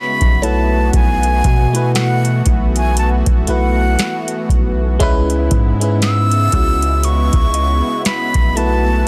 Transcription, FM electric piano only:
Already playing: G#3 C#4 E4 F#4
0.42 A3 E4 F#4 B4
1.73 A3 E4 F#4 B4
3.47 A3 E4 F#4 B4
4.99 G#3 C#4 E4 B4
5.80 G#3 C#4 E4 B4
6.52 G#3 C#4 E4 F#4
8.55 A3 E4 F#4 B4

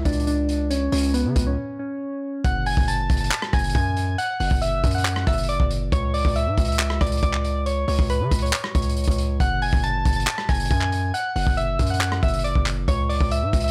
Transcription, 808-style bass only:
0.05 C#2
0.92 C#2
1.25 C#3
1.36 C#2
2.45 F#1
2.77 F#1
3.10 F#1
3.53 F#1
3.75 F#2
4.40 F#1
4.51 F#1
4.84 F#2
5.27 F#1
5.60 F#1
5.92 C#2
6.25 C#2
6.47 G#2
6.58 C#2
7.01 C#2
7.23 C#2
7.88 C#2
7.99 C#2
8.20 C#3
8.31 C#2
8.75 C#2
9.08 C#2
9.40 F#1
9.73 F#1
10.05 F#1
10.49 F#1
10.71 F#2
11.36 F#1
11.47 F#1
11.79 F#2
12.23 F#1
12.55 F#1
12.88 C#2
13.21 C#2
13.42 G#2
13.53 C#2

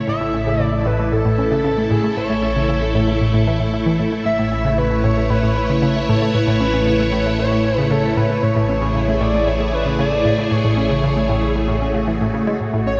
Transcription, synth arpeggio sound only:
0.08 A2
0.21 A2
0.34 C#4
0.47 C#3
0.60 C#3
0.73 A3
0.86 A2
0.99 A3
1.12 A2
1.25 A2
1.38 C#4
1.51 C#3
1.64 C#3
1.78 A3
1.91 A2
2.04 A3
2.17 A2
2.30 A2
2.43 C#4
2.56 C#3
2.69 C#3
2.82 A3
2.95 A2
3.08 A3
3.21 A2
3.34 A2
3.47 E3
3.60 A2
3.74 E4
3.86 E3
3.99 A2
4.12 A3
4.25 A2
4.39 A2
4.52 C#4
4.65 C#3
4.78 C#3
4.91 A3
5.04 A2
5.17 A3
5.30 A2
5.43 A2
5.56 C#4
5.69 C#3
5.82 C#3
5.96 A3
6.09 A2
6.22 A3
6.35 A2
6.48 A2
6.61 C#4
6.74 C#3
6.87 C#3
6.99 A3
7.12 A2
7.26 A3
7.39 A2
7.52 A2
7.65 C#4
7.78 C#3
7.91 C#3
8.04 A3
8.17 A2
8.30 A3
8.43 A2
8.56 A2
8.69 C#4
8.82 C#3
8.95 C#3
9.08 A3
9.21 A2
9.34 A3
9.47 A2
9.60 A2
9.73 C#4
9.86 C#3
9.99 C#3
10.12 A3
10.25 A2
10.38 A3
10.51 A2
10.65 A2
10.77 C#4
10.91 C#3
11.03 C#3
11.17 A3
11.29 A2
11.42 A3
11.55 A2
11.69 A2
11.82 C#4
11.94 C#3
12.08 E3
12.21 A2
12.34 C#3
12.47 G#3
12.61 A2
12.73 A2
12.86 C#4

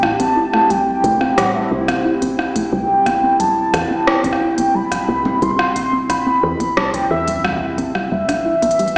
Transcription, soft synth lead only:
0.03 A5
0.70 G5
1.38 F#5
1.55 E5
1.71 C5
2.73 G5
3.40 A5
4.07 G5
4.75 B5
5.42 C6
6.09 B5
6.77 A5
6.94 G5
7.11 E5
8.12 E5

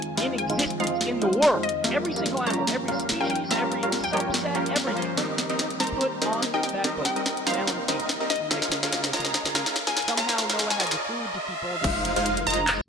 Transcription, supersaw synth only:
0.17 G#3 D#4 F4 C5 F5
0.50 G#3 D#4 F4 C5 F5
0.80 G#3 D#4 F4 C5 D#5
1.22 G#3 D#4 F4 C5 F5
1.54 G#3 D#4 F4 C5 F5
1.84 G3 C#4 F4 A#4 F5
2.16 G3 C#4 F4 A#4 F5
2.47 G3 C#4 F4 A#4 C#5
2.88 G3 C#4 F4 A#4 F5
3.20 G3 C#4 F4 A#4 F5
3.51 G3 C#4 F4 A#4 F5
3.83 G3 C#4 F4 A#4 F5
4.13 G3 C#4 F4 A#4 C#5
4.55 G3 C#4 F4 A#4 F5
4.87 G3 C#4 F4 A#4 F5
5.17 G3 C4 D#4 A#4 D#5
5.50 G3 C4 D#4 A#4 D#5
5.80 G3 C4 D#4 A#4 C5
6.22 G3 C4 D#4 A#4 D#5
6.54 G3 C4 D#4 A#4 D#5
6.84 G3 C4 D#4 A#4 D#5
7.16 G3 C4 D#4 A#4 D#5
7.47 G3 C4 D#4 A#4 C5
7.88 G3 C4 D#4 A#4 D#5
8.20 G3 C4 D#4 A#4 D#5
8.51 G#3 C#4 F4 A#4 F5
8.83 G#3 C#4 F4 A#4 F5
9.13 G#3 C#4 F4 A#4 D#5
9.55 G#3 C#4 F4 A#4 F5
9.87 G#3 C#4 F4 A#4 F5
10.17 G#3 C#4 F4 A#4 F5
10.50 G#3 C#4 F4 A#4 F5
10.80 G#3 C#4 F4 A#4 D#5
11.84 G#3 D#4 F4 C5 F5
12.16 G#3 D#4 F4 C5 F5
12.47 G#3 D#4 F4 C5 D#5

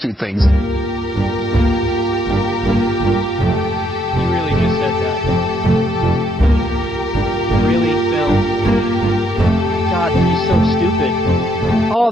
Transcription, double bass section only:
0.41 G1
1.15 G1
1.53 G1
2.27 G1
2.65 G1
3.02 G1
3.40 F1
4.15 F1
4.52 F1
5.26 F1
5.65 F1
6.02 F1
6.41 G1
7.14 G1
7.51 G1
8.28 G1
8.65 G1
9.03 G1
9.40 F1
10.14 F1
10.52 F1
11.26 F1
11.64 F1

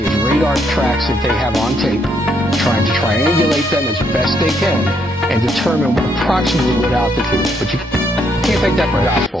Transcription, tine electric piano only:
0.06 G#3 B3 D4 F4
0.31 G#3 B3 D4 F4
0.80 G#3 B3 D4 F4
1.54 G#3 B3 D4 F4
2.03 G#3 A#3 C#4 F4
2.27 G#3 A#3 C#4 F5
2.76 G#3 A#3 C#4 F4
3.39 G#3 A#3 C#4 F4
4.00 G#3 A#3 C#4 F4
4.24 G#3 A#3 C#4 F4
4.73 G#3 A#3 C#4 F4
5.47 G#3 A#3 C#4 F5
5.96 G#3 B3 D4 F#4
6.21 G#3 B3 D4 F#4
6.70 G#3 B3 D4 F#4
7.32 G#3 B3 D4 F#4
7.93 G#3 B3 D4 F#4
8.18 G#3 B3 D4 F#4
8.67 G#3 B3 D4 F#4
9.16 G#3 B3 D4 F#4

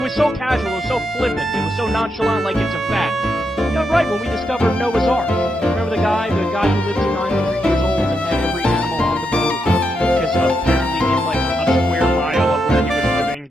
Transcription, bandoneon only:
0.00 C#5
0.50 D5
0.66 F5
1.37 A5
2.21 A4
2.56 C#5
3.57 D5
12.39 A4
12.73 C5
12.90 D5

